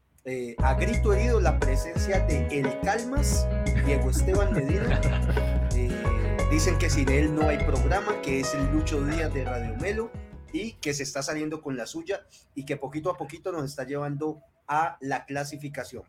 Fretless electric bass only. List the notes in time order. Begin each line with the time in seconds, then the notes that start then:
0.60 B1
0.94 B1
1.62 F#1
2.14 G#1
2.30 D#2
3.16 B1
3.66 B1
4.35 F#1
4.87 F#1
5.03 B1
5.71 F#1
6.05 F#1
6.39 F#1
7.08 C#2
7.60 E1
7.76 B1
8.62 F#1
9.12 F#1
9.80 C#2
10.33 C#2
10.49 F#1
11.17 C#2